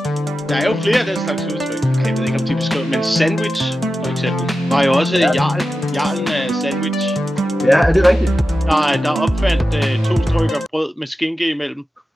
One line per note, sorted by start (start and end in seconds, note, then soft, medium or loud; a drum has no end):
0.05 0.48 D3 medium
0.05 1.81 D4 medium
0.05 3.57 E4 medium
0.05 3.57 C5 medium
0.05 closed hi-hat medium
0.16 closed hi-hat soft
0.27 1.15 G3 medium
0.27 closed hi-hat medium
0.39 closed hi-hat medium
0.49 1.60 D3 medium
0.49 closed hi-hat medium
0.61 closed hi-hat medium
0.71 1.37 E3 medium
0.83 closed hi-hat soft
0.93 snare loud
0.93 clap medium
0.93 closed hi-hat medium
1.16 1.82 G3 medium
1.16 closed hi-hat medium
1.27 closed hi-hat medium
1.38 1.82 E3 medium
1.38 closed hi-hat medium
1.50 closed hi-hat medium
1.60 1.82 D4 medium
1.60 closed hi-hat medium
1.66 closed hi-hat medium
1.72 closed hi-hat medium
1.77 closed hi-hat medium
1.82 2.26 C3 loud
1.82 3.58 A3 medium
1.82 closed hi-hat medium
1.94 closed hi-hat soft
2.04 2.92 A3 medium
2.04 closed hi-hat medium
2.16 closed hi-hat medium
2.27 3.38 C3 medium
2.27 closed hi-hat medium
2.39 closed hi-hat medium
2.49 3.14 E3 medium
2.61 closed hi-hat soft
2.71 snare loud
2.71 clap medium
2.71 closed hi-hat medium
2.93 3.60 A3 medium
2.93 closed hi-hat medium
3.05 closed hi-hat medium
3.15 3.60 E3 medium
3.15 closed hi-hat medium
3.28 closed hi-hat medium
3.38 3.60 C5 medium
3.38 closed hi-hat medium
3.44 closed hi-hat medium
3.50 closed hi-hat medium
3.55 closed hi-hat medium
3.60 4.03 C3 loud
3.60 5.36 F3 medium
3.60 5.36 C4 medium
3.60 5.36 A4 medium
3.60 closed hi-hat medium
3.72 closed hi-hat soft
3.82 4.70 A3 medium
3.82 closed hi-hat medium
3.94 closed hi-hat medium
4.04 5.16 C3 medium
4.04 closed hi-hat medium
4.16 closed hi-hat medium
4.27 4.92 F3 medium
4.39 closed hi-hat soft
4.49 snare loud
4.49 clap medium
4.49 closed hi-hat medium
4.71 5.38 A3 medium
4.71 closed hi-hat medium
4.83 closed hi-hat medium
4.93 5.38 F3 medium
4.93 closed hi-hat medium
5.05 closed hi-hat medium
5.16 5.38 C5 medium
5.16 closed hi-hat medium
5.22 closed hi-hat medium
5.27 closed hi-hat medium
5.33 closed hi-hat medium
5.38 5.81 D3 medium
5.38 7.14 G3 medium
5.38 8.90 D4 medium
5.38 7.14 B4 medium
5.38 closed hi-hat medium
5.50 closed hi-hat medium
5.60 6.48 B3 medium
5.60 snare loud
5.60 clap medium
5.60 closed hi-hat medium
5.72 closed hi-hat medium
5.82 6.94 D3 medium
5.82 closed hi-hat soft
5.88 closed hi-hat medium
5.94 closed hi-hat medium
5.99 closed hi-hat medium
6.05 6.70 G3 medium
6.05 open hi-hat medium
6.16 closed hi-hat soft
6.27 snare loud
6.27 clap medium
6.27 closed hi-hat medium
6.49 7.16 B3 medium
6.49 closed hi-hat medium
6.61 closed hi-hat medium
6.71 7.16 G3 medium
6.71 closed hi-hat medium
6.83 closed hi-hat medium
6.93 7.15 D5 medium
6.93 closed hi-hat soft
7.01 closed hi-hat medium
7.08 closed hi-hat medium
7.16 7.59 D3 medium
7.16 10.66 E4 medium
7.16 8.92 C5 medium
7.16 closed hi-hat medium
7.27 closed hi-hat medium
7.38 8.26 G3 medium
7.38 closed hi-hat medium
7.50 closed hi-hat medium
7.60 8.71 D3 medium
7.60 closed hi-hat medium
7.72 closed hi-hat medium
7.82 8.36 C2 loud
7.82 8.48 E3 medium
7.82 kick medium
7.94 closed hi-hat soft
8.05 snare loud
8.05 clap medium
8.05 closed hi-hat medium
8.27 8.93 G3 medium
8.27 closed hi-hat medium
8.39 8.70 C2 loud
8.39 kick medium
8.39 closed hi-hat medium
8.49 8.94 E3 medium
8.49 closed hi-hat medium
8.61 closed hi-hat medium
8.71 8.93 D4 medium
8.71 closed hi-hat medium
8.77 closed hi-hat medium
8.83 closed hi-hat medium
8.88 closed hi-hat medium
8.93 9.37 C3 loud
8.93 10.66 A3 medium
8.93 10.66 C5 medium
8.93 closed hi-hat medium
9.05 closed hi-hat medium
9.16 10.03 A3 medium
9.16 closed hi-hat medium
9.27 9.59 A1 loud
9.27 kick loud
9.27 closed hi-hat medium
9.38 10.49 C3 medium
9.38 closed hi-hat medium
9.50 closed hi-hat medium
9.60 10.14 A2 loud
9.60 10.25 E3 medium
9.60 kick medium
9.72 closed hi-hat soft
9.82 snare loud
9.82 clap medium
9.82 closed hi-hat medium
10.04 10.66 A3 medium
10.04 closed hi-hat medium
10.16 10.26 A1 loud
10.16 kick medium
10.16 closed hi-hat medium
10.27 10.48 A2 loud
10.27 10.66 E3 medium
10.27 kick medium
10.27 closed hi-hat medium
10.39 closed hi-hat medium
10.49 10.66 C5 medium
10.49 closed hi-hat medium
10.55 closed hi-hat medium
10.61 closed hi-hat medium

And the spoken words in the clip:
der er jo flere af den slags udtryk. Jeg ved ikke, om de beskriver, men sandwich, for eksempel, var jo også Ja. ja. jarlen, jarlen af sandwich, Ja, er det rigtigt? der, der opfandt øh, to stykker brød med skinke imellem.